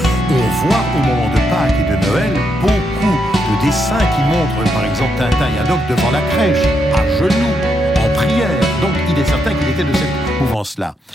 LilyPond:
<<
  \new Staff \with { instrumentName = "Soft synth lead" } { \time 4/4 \key d \major \tempo 4 = 91 r8 a''8 g''8 fis''8 e''4 d''8 r8 | r8 b''8 a''8 g''8 fis''4 e''8 r8 | r8 fis''8 e''16 d''16 cis''2~ cis''8~ | cis''2. r4 | }
  \new Staff \with { instrumentName = "Clean electric guitar" } { \time 4/4 \key d \major fis'4 e'8 d'8 d'4 cis8 b8 | g'4 fis'8 e'8 e'4 cis'8 b8 | fis'4 e'8 d'8 d'4 cis'8 b8 | fis'4 e'8 d'8 d'4 cis'8 b8 | }
  \new Staff \with { instrumentName = "Clean electric guitar" } { \time 4/4 \key d \major <b, a cis' d' fis'>8 <cis' d' fis'>8 <a cis' d'>8 <cis' d' fis'>8 <b, a cis' d' fis'>8 <cis' d' fis'>8 <a fis'>8 <cis' d' fis'>8 | <a, e g a cis' fis'>8 <g a cis' fis'>8 <g a cis' fis'>8 <g a cis'>8 <a, e g a cis' fis'>8 <g a cis' fis'>8 <g a cis' fis'>8 <g a cis' fis'>8 | <d fis a cis' fis'>8 <a cis' fis'>8 <fis a cis' fis'>8 <a cis' fis'>8 <d fis a cis' fis'>8 <a cis' fis'>8 <fis a cis' fis'>8 <a cis' fis'>8 | <d fis a cis' fis'>8 <a cis' fis'>8 <fis a cis' fis'>8 <a cis' fis'>8 <d fis a cis' fis'>8 <a cis' fis'>8 <fis a cis' fis'>8 <a cis' fis'>8 | }
  \new Staff \with { instrumentName = "Ambient pad" } { \time 4/4 \key d \major << { <e b>1 | <g cis''>1 | <d fis'>1~ | <d fis'>1 | } \\ { a1 | a1~ | a1~ | a1 | } >> }
  \new Staff \with { instrumentName = "Fingered electric bass" } { \clef bass \time 4/4 \key d \major b,,4 b,,8 cis,8 b,,8 cis,8 b,,8 b,,8 | a,,4 a,,8 b,,8 a,,8 b,,8 a,,8 a,,8 | d,4 d,8 e,8 d,8 e,8 d,8 d,8 | d,4 d,8 e,8 d,8 e,8 d,8 d,8 | }
  \new DrumStaff \with { instrumentName = "Drums" } \drummode { \time 4/4 <bd cymr>8 cymr8 <cymr sn tamb>8 cymr8 <bd cymr>8 <bd cymr>8 <cymr sn tamb>8 cymr8 | <bd cymr>8 cymr8 <cymr sn tamb>8 cymr8 <bd cymr>8 cymr8 <cymr sn tamb>8 cymr8 | <bd cymr>8 cymr8 <cymr sn tamb>8 cymr8 <bd cymr>8 <bd cymr>8 <cymr sn tamb>8 cymr8 | <bd cymr>8 cymr8 <cymr sn tamb>8 cymr8 <bd cymr>8 cymr8 <cymr sn tamb>8 cymr8 | }
>>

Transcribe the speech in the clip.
on voit au moment de Pâques et de Noël beaucoup de dessins qui montrent, par exemple, Tintin et Haddock devant la crèche, à genoux, en prière. Donc, il est certain qu'il était de cette mouvance-là.